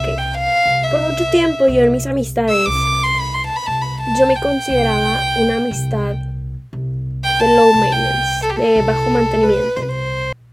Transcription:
0.00 0.45 C2 loud
0.00 0.19 E5 medium
0.18 0.36 G5 medium
0.34 0.85 F5 loud
0.66 1.47 C2 medium
0.83 1.94 E5 medium
1.68 2.49 C2 medium
2.49 2.67 E6 medium
2.66 3.49 C2 medium
2.66 3.05 D6 loud
3.04 3.22 C6 medium
3.21 3.35 B5 medium
3.34 3.45 C6 medium
3.46 3.57 A5 medium
3.56 3.68 B5 medium
3.66 4.50 C2 medium
3.66 3.83 A5 medium
3.81 4.00 B5 medium
4.00 4.37 A5 medium
4.36 6.12 G5 loud
4.69 5.51 C2 medium
5.71 6.53 C2 loud
6.73 7.54 C2 medium
7.24 7.41 G5 loud
7.40 7.94 A5 loud
7.74 8.55 C2 loud
7.92 8.42 G5 loud
8.42 8.51 A4 loud
8.50 8.58 G4 medium
8.56 9.45 A4 loud
8.76 9.57 C2 loud
9.43 9.78 B4 loud
9.76 10.33 C2 medium
9.76 9.84 C5 medium
9.82 9.90 B4 medium
9.89 10.33 C5 medium

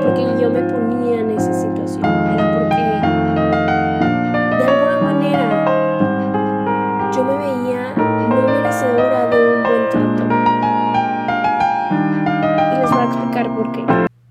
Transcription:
0.00 0.57 C5 medium
0.05 0.49 G#2 soft
0.05 0.49 F3 soft
0.05 0.49 C4 soft
0.56 0.86 F4 medium
1.36 1.66 G#2 soft
1.36 1.67 F3 soft
1.36 1.67 C4 soft
2.02 2.98 F2 soft
2.02 2.98 D#3 soft
2.02 2.98 G#3 soft
2.02 2.38 F5 medium
2.38 2.71 D#5 medium
2.71 3.04 G5 medium
3.01 3.97 F2 soft
3.01 3.97 D#3 soft
3.01 3.98 A3 medium
3.01 3.34 F5 medium
3.36 3.53 D#5 medium
3.53 3.69 F5 medium
3.68 4.02 F#5 medium
4.00 4.45 A#2 soft
4.00 4.45 F3 soft
4.00 4.45 D4 medium
4.00 4.32 F5 medium
4.34 4.51 D5 medium
4.52 4.68 D#5 medium
4.68 5.36 C#5 medium
5.00 5.95 D#3 soft
5.00 5.96 G3 soft
5.00 5.96 C#4 medium
5.34 5.51 F5 medium
5.51 5.67 D#5 medium
5.67 6.34 C5 medium
6.00 6.44 G#2 soft
6.00 6.44 G3 soft
6.00 6.44 C4 soft
6.34 6.41 G#4 medium
6.67 6.97 A#4 medium
6.99 7.61 G4 medium
7.97 8.92 A2 soft
7.97 8.93 D#4 soft
7.97 8.92 A4 soft
7.97 8.32 A#4 medium
8.31 8.36 C5 medium
8.48 8.53 D5 medium
8.65 8.95 F5 medium
8.98 9.31 D#5 medium
9.32 9.39 D5 medium
9.65 10.31 C5 medium
9.94 11.88 A#2 soft
9.94 11.88 G#3 soft
9.94 11.88 D4 medium
10.30 10.46 A#4 medium
10.46 10.62 A#5 medium
10.63 10.95 G#5 medium
10.94 11.28 G5 medium
11.28 11.44 F5 medium
11.44 11.60 G#5 medium
11.60 12.28 G5 loud
11.90 12.35 D#3 soft
11.90 12.35 G3 soft
11.90 12.36 D4 medium
12.26 12.43 F5 medium
12.43 12.59 D#5 medium
12.58 12.82 G5 medium
12.83 12.91 D6 medium
12.91 13.85 C3 medium
12.91 13.85 A#3 medium
12.91 13.86 E4 medium
12.91 13.53 C6 medium
13.88 14.07 F1 medium
13.88 14.07 F2 medium
13.88 14.07 C4 medium
13.88 14.07 E4 medium
13.88 14.07 F4 medium
13.88 14.07 A4 medium
13.88 14.07 C5 medium

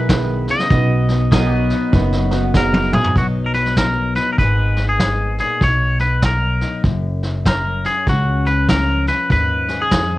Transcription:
0.00 0.48 B1 medium
0.00 0.71 E3 medium
0.00 1.11 B3 medium
0.00 0.68 G#4 medium
0.00 0.71 G#4 medium
0.00 0.51 B4 medium
0.00 0.69 B4 medium
0.00 0.69 G#5 medium
0.09 0.48 D#3 medium
0.09 0.66 B3 medium
0.09 0.67 G#4 medium
0.09 0.67 B4 medium
0.09 0.66 E5 medium
0.09 kick medium
0.09 snare loud
0.09 hi-hat pedal medium
0.47 0.71 C#3 medium
0.47 2.52 D#5 loud
0.47 snare soft
0.59 snare soft
0.70 1.71 B1 loud
0.70 1.94 B2 medium
0.70 1.28 B3 medium
0.70 1.28 D#4 medium
0.70 1.28 F#4 medium
0.70 1.28 B4 loud
0.70 kick loud
0.70 snare soft
1.08 2.31 B3 medium
1.08 snare soft
1.32 2.55 F#3 medium
1.32 1.89 B3 medium
1.32 3.15 B3 medium
1.32 1.89 D#4 medium
1.32 1.89 F#4 medium
1.32 1.57 G#4 medium
1.32 1.90 A#4 loud
1.32 3.15 D#5 medium
1.32 kick medium
1.32 snare loud
1.32 hi-hat pedal medium
1.57 3.14 F#4 medium
1.70 3.14 D#4 medium
1.70 snare soft
1.92 2.93 F#1 medium
1.92 3.17 F#2 medium
1.92 2.27 B3 medium
1.92 2.28 D#4 medium
1.92 2.28 F#4 medium
1.92 2.28 B4 loud
1.92 kick loud
1.92 snare soft
2.12 snare soft
2.30 2.52 B3 medium
2.30 3.14 B3 medium
2.30 2.52 D#4 medium
2.30 2.53 F#4 medium
2.30 2.53 B4 medium
2.30 2.42 D#5 medium
2.30 snare soft
2.44 2.54 F#5 medium
2.54 3.14 F#3 medium
2.54 3.12 B3 medium
2.54 3.12 D#4 medium
2.54 3.12 F#4 medium
2.54 3.12 G#4 medium
2.54 2.91 A#4 medium
2.54 2.90 F#5 medium
2.54 kick medium
2.54 snare medium
2.54 hi-hat pedal medium
2.74 high tom medium
2.92 3.18 G#4 medium
2.92 3.14 G#5 medium
2.92 mid tom medium
3.04 floor tom loud
3.15 4.16 B1 medium
3.15 4.40 B2 medium
3.15 3.77 F#3 medium
3.15 4.38 B3 medium
3.15 4.16 D#4 medium
3.15 3.26 F#4 medium
3.15 kick medium
3.15 snare soft
3.46 3.54 A#4 medium
3.53 3.76 B4 medium
3.53 snare soft
3.65 snare soft
3.77 4.37 F#3 medium
3.77 4.16 A#4 medium
3.77 kick medium
3.77 snare medium
3.77 hi-hat pedal medium
4.15 4.37 D#4 soft
4.15 4.32 B4 medium
4.15 snare soft
4.33 4.38 A#4 medium
4.38 5.39 G#1 medium
4.38 5.00 G#2 medium
4.38 5.60 G#3 medium
4.38 5.60 B3 medium
4.38 4.85 B4 medium
4.38 kick medium
4.38 snare soft
4.42 5.61 D#4 medium
4.42 5.61 G#4 medium
4.76 snare soft
4.89 5.39 G#4 medium
4.99 5.39 G#2 medium
4.99 kick medium
4.99 snare medium
4.99 hi-hat pedal medium
5.38 5.63 A#2 medium
5.38 5.63 G#4 medium
5.38 snare soft
5.61 6.62 B1 medium
5.61 6.85 B2 medium
5.61 5.98 C#5 medium
5.61 kick medium
5.61 snare soft
5.99 6.24 B4 medium
5.99 snare soft
6.22 6.82 F#3 medium
6.22 6.82 A#4 medium
6.22 kick medium
6.22 snare medium
6.22 hi-hat pedal medium
6.61 6.83 D#4 medium
6.61 snare soft
6.84 7.85 F#1 medium
6.84 8.08 F#2 medium
6.84 kick medium
6.84 snare soft
7.23 snare soft
7.46 8.05 F#3 medium
7.46 7.86 A#4 medium
7.46 kick medium
7.46 snare medium
7.46 hi-hat pedal medium
7.84 8.09 C#4 medium
7.84 8.07 G#4 medium
7.84 snare soft
8.07 9.08 C#2 medium
8.07 8.70 C#3 medium
8.07 10.18 C#4 medium
8.07 8.48 F#4 medium
8.07 kick loud
8.07 snare soft
8.46 8.68 B4 medium
8.46 snare soft
8.69 9.91 F3 medium
8.69 9.05 A#4 medium
8.69 kick medium
8.69 snare loud
8.69 hi-hat pedal medium
9.07 9.31 B4 medium
9.07 snare soft
9.30 9.83 D#2 medium
9.30 10.18 G#2 medium
9.30 9.83 B4 medium
9.30 kick medium
9.30 snare soft
9.68 10.18 G#4 medium
9.68 snare soft
9.82 10.18 G#4 medium
9.91 10.18 F2 medium
9.91 10.18 F3 medium
9.91 kick medium
9.91 snare medium
9.91 hi-hat pedal medium

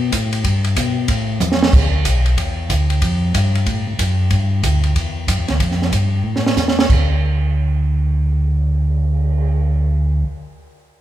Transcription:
0.00 0.12 B2 medium
0.12 0.44 A2 medium
0.12 kick soft
0.12 hi-hat pedal medium
0.12 ride medium
0.33 ride medium
0.44 0.76 G2 medium
0.44 kick soft
0.44 ride medium
0.64 ride soft
0.76 1.08 B2 medium
0.76 kick soft
0.76 hi-hat pedal medium
0.76 ride medium
1.08 1.40 A2 medium
1.08 kick soft
1.08 ride medium
1.40 1.72 E2 medium
1.40 hi-hat pedal medium
1.40 mid tom soft
1.52 snare medium
1.63 snare medium
1.73 2.04 D2 medium
1.73 kick medium
1.73 crash medium
2.05 2.37 B1 medium
2.05 kick soft
2.05 hi-hat pedal medium
2.05 ride medium
2.26 ride soft
2.37 2.69 E2 medium
2.37 kick soft
2.37 ride medium
2.70 3.01 D2 medium
2.70 kick soft
2.70 hi-hat pedal medium
2.70 ride medium
2.90 ride soft
3.01 3.33 F2 medium
3.01 kick soft
3.01 ride medium
3.34 3.66 G2 loud
3.34 kick soft
3.34 hi-hat pedal medium
3.34 ride medium
3.55 ride soft
3.66 3.85 A2 medium
3.66 kick soft
3.66 ride medium
3.87 3.93 A2 soft
3.99 4.30 F#2 medium
3.99 kick soft
3.99 hi-hat pedal soft
3.99 ride medium
4.30 4.62 G2 medium
4.30 kick soft
4.30 ride medium
4.63 4.95 D2 medium
4.63 kick soft
4.63 hi-hat pedal medium
4.63 ride medium
4.83 ride soft
4.95 5.27 E2 medium
4.95 kick soft
4.95 ride medium
5.28 5.38 F#2 medium
5.28 kick soft
5.28 hi-hat pedal medium
5.28 ride medium
5.39 5.50 E2 medium
5.48 5.60 D2 medium
5.48 snare soft
5.48 ride soft
5.60 5.91 F2 medium
5.60 kick soft
5.60 ride medium
5.71 snare soft
5.82 snare soft
5.92 6.24 G2 medium
5.92 kick soft
5.92 hi-hat pedal medium
5.92 ride medium
6.24 6.56 A2 medium
6.36 snare soft
6.46 snare medium
6.56 6.88 E2 medium
6.56 snare medium
6.56 hi-hat pedal soft
6.68 snare medium
6.79 snare medium
6.90 10.24 D2 medium
6.90 kick medium
6.90 crash medium
7.10 cymbal swell soft

